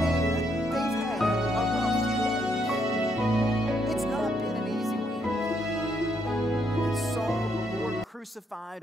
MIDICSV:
0, 0, Header, 1, 7, 480
1, 0, Start_track
1, 0, Tempo, 980392
1, 592, Time_signature, 4, 2, 24, 8
1, 1557, Tempo, 1027397
1, 3827, End_track
2, 0, Start_track
2, 0, Title_t, "Violin section"
2, 0, Program_c, 0, 48
2, 0, Note_on_c, 0, 76, 69
2, 353, Note_off_c, 0, 76, 0
2, 363, Note_on_c, 0, 80, 59
2, 593, Note_off_c, 0, 80, 0
2, 594, Note_on_c, 0, 78, 82
2, 1299, Note_off_c, 0, 78, 0
2, 1317, Note_on_c, 0, 76, 69
2, 1559, Note_off_c, 0, 76, 0
2, 1561, Note_on_c, 0, 75, 62
2, 1793, Note_on_c, 0, 64, 53
2, 1794, Note_off_c, 0, 75, 0
2, 2029, Note_on_c, 0, 66, 54
2, 2030, Note_off_c, 0, 64, 0
2, 2525, Note_off_c, 0, 66, 0
2, 2529, Note_on_c, 0, 76, 69
2, 2993, Note_off_c, 0, 76, 0
2, 3001, Note_on_c, 0, 71, 50
2, 3239, Note_off_c, 0, 71, 0
2, 3239, Note_on_c, 0, 75, 58
2, 3478, Note_off_c, 0, 75, 0
2, 3478, Note_on_c, 0, 76, 49
2, 3827, Note_off_c, 0, 76, 0
2, 3827, End_track
3, 0, Start_track
3, 0, Title_t, "Violin section"
3, 0, Program_c, 1, 48
3, 0, Note_on_c, 1, 64, 52
3, 574, Note_off_c, 1, 64, 0
3, 602, Note_on_c, 1, 66, 55
3, 2511, Note_off_c, 1, 66, 0
3, 2527, Note_on_c, 1, 68, 51
3, 2983, Note_off_c, 1, 68, 0
3, 2999, Note_on_c, 1, 68, 47
3, 3467, Note_off_c, 1, 68, 0
3, 3475, Note_on_c, 1, 66, 44
3, 3827, Note_off_c, 1, 66, 0
3, 3827, End_track
4, 0, Start_track
4, 0, Title_t, "Grand piano"
4, 0, Program_c, 2, 0
4, 0, Control_c, 2, 64, 127
4, 0, Note_on_c, 2, 52, 53
4, 0, Note_on_c, 2, 57, 47
4, 0, Note_on_c, 2, 59, 50
4, 0, Note_on_c, 2, 61, 54
4, 0, Note_on_c, 2, 73, 58
4, 0, Note_on_c, 2, 76, 58
4, 0, Note_on_c, 2, 85, 79
4, 0, Note_on_c, 2, 88, 83
4, 117, Note_off_c, 2, 57, 0
4, 117, Note_on_c, 2, 57, 48
4, 188, Note_off_c, 2, 61, 0
4, 235, Note_off_c, 2, 59, 0
4, 235, Note_on_c, 2, 59, 42
4, 307, Note_off_c, 2, 57, 0
4, 336, Note_off_c, 2, 85, 0
4, 337, Note_off_c, 2, 73, 0
4, 346, Note_off_c, 2, 88, 0
4, 346, Note_on_c, 2, 88, 59
4, 352, Note_off_c, 2, 76, 0
4, 352, Note_on_c, 2, 76, 47
4, 354, Note_off_c, 2, 59, 0
4, 356, Note_on_c, 2, 61, 49
4, 473, Note_on_c, 2, 57, 49
4, 546, Note_off_c, 2, 61, 0
4, 572, Note_off_c, 2, 88, 0
4, 575, Note_off_c, 2, 76, 0
4, 589, Note_on_c, 2, 45, 65
4, 591, Note_on_c, 2, 87, 94
4, 593, Note_off_c, 2, 57, 0
4, 598, Note_on_c, 2, 75, 69
4, 601, Control_c, 2, 64, 0
4, 604, Note_off_c, 2, 52, 0
4, 674, Control_c, 2, 64, 127
4, 712, Note_on_c, 2, 61, 46
4, 833, Note_on_c, 2, 59, 44
4, 904, Note_off_c, 2, 61, 0
4, 950, Note_on_c, 2, 61, 49
4, 952, Note_off_c, 2, 59, 0
4, 1063, Note_on_c, 2, 57, 56
4, 1143, Note_off_c, 2, 61, 0
4, 1187, Note_on_c, 2, 59, 36
4, 1260, Note_off_c, 2, 57, 0
4, 1292, Note_off_c, 2, 87, 0
4, 1296, Note_off_c, 2, 75, 0
4, 1306, Note_on_c, 2, 61, 45
4, 1311, Note_off_c, 2, 59, 0
4, 1319, Note_on_c, 2, 85, 68
4, 1328, Note_on_c, 2, 73, 54
4, 1428, Note_on_c, 2, 57, 46
4, 1504, Note_off_c, 2, 61, 0
4, 1535, Note_off_c, 2, 45, 0
4, 1543, Note_off_c, 2, 85, 0
4, 1548, Note_off_c, 2, 73, 0
4, 1549, Note_on_c, 2, 45, 53
4, 1557, Note_on_c, 2, 83, 67
4, 1564, Note_on_c, 2, 71, 49
4, 1624, Note_off_c, 2, 57, 0
4, 1664, Note_on_c, 2, 61, 47
4, 1776, Note_off_c, 2, 83, 0
4, 1779, Note_off_c, 2, 71, 0
4, 1787, Note_on_c, 2, 59, 42
4, 1789, Note_off_c, 2, 61, 0
4, 1789, Note_on_c, 2, 73, 69
4, 1796, Note_on_c, 2, 61, 46
4, 1894, Note_off_c, 2, 61, 0
4, 1901, Note_on_c, 2, 61, 49
4, 1908, Note_off_c, 2, 59, 0
4, 2011, Note_off_c, 2, 73, 0
4, 2022, Note_on_c, 2, 57, 46
4, 2028, Note_on_c, 2, 75, 62
4, 2031, Note_on_c, 2, 63, 46
4, 2097, Note_off_c, 2, 61, 0
4, 2143, Note_on_c, 2, 59, 37
4, 2221, Note_off_c, 2, 57, 0
4, 2267, Note_on_c, 2, 61, 47
4, 2272, Note_off_c, 2, 59, 0
4, 2391, Note_on_c, 2, 57, 44
4, 2472, Note_off_c, 2, 61, 0
4, 2503, Note_off_c, 2, 45, 0
4, 2506, Note_off_c, 2, 75, 0
4, 2508, Note_off_c, 2, 63, 0
4, 2519, Note_on_c, 2, 44, 51
4, 2519, Note_on_c, 2, 83, 77
4, 2520, Note_off_c, 2, 57, 0
4, 2524, Note_on_c, 2, 71, 56
4, 2533, Control_c, 2, 64, 0
4, 2604, Control_c, 2, 64, 127
4, 2643, Note_on_c, 2, 64, 38
4, 2764, Note_on_c, 2, 63, 38
4, 2834, Note_off_c, 2, 64, 0
4, 2878, Note_on_c, 2, 64, 42
4, 2883, Note_off_c, 2, 63, 0
4, 2980, Note_off_c, 2, 83, 0
4, 2982, Note_off_c, 2, 71, 0
4, 2996, Note_on_c, 2, 80, 59
4, 2997, Note_on_c, 2, 59, 46
4, 3000, Note_on_c, 2, 68, 45
4, 3070, Note_off_c, 2, 64, 0
4, 3118, Note_on_c, 2, 61, 32
4, 3189, Note_off_c, 2, 59, 0
4, 3220, Note_off_c, 2, 80, 0
4, 3222, Note_off_c, 2, 68, 0
4, 3233, Note_on_c, 2, 64, 40
4, 3238, Note_off_c, 2, 61, 0
4, 3238, Note_on_c, 2, 83, 57
4, 3244, Note_on_c, 2, 71, 44
4, 3353, Note_on_c, 2, 59, 37
4, 3427, Note_off_c, 2, 64, 0
4, 3456, Note_off_c, 2, 44, 0
4, 3460, Note_off_c, 2, 83, 0
4, 3463, Note_off_c, 2, 71, 0
4, 3472, Note_on_c, 2, 45, 53
4, 3472, Note_on_c, 2, 84, 58
4, 3475, Note_off_c, 2, 59, 0
4, 3478, Note_on_c, 2, 72, 40
4, 3486, Control_c, 2, 64, 0
4, 3576, Control_c, 2, 64, 127
4, 3591, Note_on_c, 2, 64, 34
4, 3708, Note_on_c, 2, 63, 36
4, 3784, Note_off_c, 2, 64, 0
4, 3827, Note_off_c, 2, 45, 0
4, 3827, Note_off_c, 2, 63, 0
4, 3827, Note_off_c, 2, 72, 0
4, 3827, Note_off_c, 2, 84, 0
4, 3827, End_track
5, 0, Start_track
5, 0, Title_t, "Viola section"
5, 0, Program_c, 3, 48
5, 0, Note_on_c, 3, 52, 56
5, 115, Note_off_c, 3, 52, 0
5, 116, Note_on_c, 3, 49, 52
5, 235, Note_off_c, 3, 49, 0
5, 235, Note_on_c, 3, 52, 46
5, 354, Note_off_c, 3, 52, 0
5, 357, Note_on_c, 3, 57, 49
5, 475, Note_off_c, 3, 57, 0
5, 477, Note_on_c, 3, 61, 46
5, 594, Note_off_c, 3, 61, 0
5, 599, Note_on_c, 3, 49, 54
5, 599, Note_on_c, 3, 54, 46
5, 707, Note_off_c, 3, 49, 0
5, 715, Note_off_c, 3, 54, 0
5, 720, Note_on_c, 3, 54, 47
5, 836, Note_off_c, 3, 54, 0
5, 838, Note_on_c, 3, 57, 47
5, 955, Note_off_c, 3, 57, 0
5, 960, Note_on_c, 3, 61, 48
5, 1074, Note_on_c, 3, 57, 48
5, 1076, Note_off_c, 3, 61, 0
5, 1191, Note_on_c, 3, 54, 42
5, 1193, Note_off_c, 3, 57, 0
5, 1312, Note_off_c, 3, 54, 0
5, 1313, Note_on_c, 3, 49, 47
5, 1434, Note_off_c, 3, 49, 0
5, 1434, Note_on_c, 3, 54, 43
5, 1557, Note_off_c, 3, 54, 0
5, 1558, Note_on_c, 3, 57, 56
5, 1666, Note_off_c, 3, 57, 0
5, 1673, Note_on_c, 3, 61, 46
5, 1791, Note_off_c, 3, 61, 0
5, 1791, Note_on_c, 3, 57, 42
5, 1910, Note_off_c, 3, 57, 0
5, 1911, Note_on_c, 3, 54, 46
5, 2030, Note_off_c, 3, 54, 0
5, 2030, Note_on_c, 3, 49, 45
5, 2150, Note_off_c, 3, 49, 0
5, 2154, Note_on_c, 3, 54, 45
5, 2277, Note_off_c, 3, 54, 0
5, 2278, Note_on_c, 3, 57, 45
5, 2403, Note_off_c, 3, 57, 0
5, 2407, Note_on_c, 3, 61, 41
5, 2528, Note_off_c, 3, 61, 0
5, 2529, Note_on_c, 3, 52, 44
5, 2529, Note_on_c, 3, 64, 52
5, 2984, Note_off_c, 3, 52, 0
5, 2984, Note_off_c, 3, 64, 0
5, 3001, Note_on_c, 3, 52, 42
5, 3003, Note_on_c, 3, 64, 42
5, 3468, Note_off_c, 3, 52, 0
5, 3469, Note_off_c, 3, 64, 0
5, 3478, Note_on_c, 3, 64, 50
5, 3479, Note_on_c, 3, 54, 47
5, 3827, Note_off_c, 3, 54, 0
5, 3827, Note_off_c, 3, 64, 0
5, 3827, End_track
6, 0, Start_track
6, 0, Title_t, "Cello section"
6, 0, Program_c, 4, 48
6, 594, Note_on_c, 4, 45, 60
6, 992, Note_off_c, 4, 45, 0
6, 1560, Note_on_c, 4, 45, 59
6, 1952, Note_off_c, 4, 45, 0
6, 2523, Note_on_c, 4, 44, 48
6, 3458, Note_off_c, 4, 44, 0
6, 3475, Note_on_c, 4, 45, 50
6, 3827, Note_off_c, 4, 45, 0
6, 3827, End_track
7, 0, Start_track
7, 0, Title_t, "Double bass section"
7, 0, Program_c, 5, 48
7, 596, Note_on_c, 5, 33, 60
7, 993, Note_off_c, 5, 33, 0
7, 1557, Note_on_c, 5, 33, 60
7, 1950, Note_off_c, 5, 33, 0
7, 2526, Note_on_c, 5, 32, 51
7, 3459, Note_off_c, 5, 32, 0
7, 3475, Note_on_c, 5, 33, 52
7, 3827, Note_off_c, 5, 33, 0
7, 3827, End_track
0, 0, End_of_file